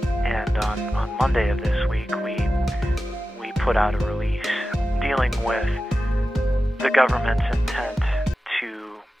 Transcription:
0.02 sub bass F1, synth pluck G#3 F4 C5, soft synth lead F5, kick
0.47 sub bass A#1, synth pluck G#3 F4 C5, kick, cross-stick
0.62 snare
0.76 synth pluck G#3 F4 C5, soft synth lead F5
0.91 sub bass G#1
1.06 soft synth lead G#5
1.20 sub bass C2, synth pluck G3 F4 C5, kick
1.65 sub bass A#1, synth pluck G3 F4 C5, soft synth lead C5, kick
2.09 synth pluck G3 F4 C5, soft synth lead D#5
2.38 sub bass C2, synth pluck G3 F4 C5, soft synth lead F5, kick
2.68 kick, snare
2.82 sub bass C#2, synth pluck G3 F4 C5, kick, cross-stick
2.97 snare
3.12 soft synth lead F5
3.41 soft synth lead G5
3.56 sub bass F1, synth pluck G#3 F4 C5, kick
4.00 sub bass G#1, synth pluck G#3 F4 C5, soft synth lead C5, kick
4.44 synth pluck G#3 F4 C5, soft synth lead D#5, snare
4.73 sub bass F1, synth pluck G#3 F4 C5, soft synth lead F5, kick
5.17 sub bass A#1, synth pluck G#3 F4 C5, kick, cross-stick
5.33 snare
5.47 synth pluck G#3 F4 C5, soft synth lead F5
5.62 sub bass G#1
5.76 soft synth lead G#5
5.91 sub bass G#1, synth pluck A#3 G#4 C5, kick
6.35 sub bass G1, synth pluck A#3 G#4 C5, soft synth lead C5, kick
6.79 synth pluck A#3 G#4 C5, soft synth lead D#5
7.09 sub bass G#1, synth pluck A#3 G#4 C5, soft synth lead F5, kick
7.38 kick
7.53 sub bass A#1, synth pluck A#3 G#4 C5, kick, cross-stick
7.68 snare
7.82 soft synth lead D#5
7.97 kick
8.11 soft synth lead D#5
8.26 sub bass F1, synth pluck G#3 F4 C5, kick

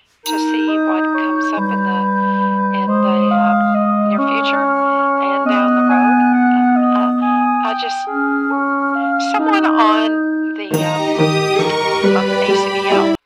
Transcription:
0.25 clarinet D#4, cor anglais A#4, flute section G6, triangle
0.68 cor anglais D#5
1.14 cor anglais C#5
1.58 clarinet G3, cor anglais B4
2.87 clarinet G#3, cor anglais C5, flute section D#6
3.31 cor anglais F5
3.75 cor anglais D#5
4.16 clarinet C#4, cor anglais C#5, flute section F6
5.45 clarinet B3, cor anglais D#5, flute section F#6
5.89 cor anglais G#5
6.33 cor anglais F#5
6.76 cor anglais D#5, flute section D#6
7.22 cor anglais G#5
7.64 cor anglais G5
8.07 clarinet C#4, cor anglais G#4, flute section F6
8.51 cor anglais C#5
8.95 cor anglais F5
9.39 clarinet D#4, cor anglais D#5, flute section G6
10.74 viola section D#3, cello section D#4, violin section A#5, triangle
10.96 violin section G4 D#5
11.18 viola section D#3, cello section G4, violin section D#6
11.41 violin section G4 D#5
11.60 viola section D#3, cello section A#4, violin section C#6
11.84 violin section G4 D#5
12.05 viola section G3, violin section G4 D5 B5, cello section B4
12.27 violin section G4 D5
12.48 viola section G3, cello section G4
12.71 violin section G4 D5
12.91 viola section G3, cello section E4

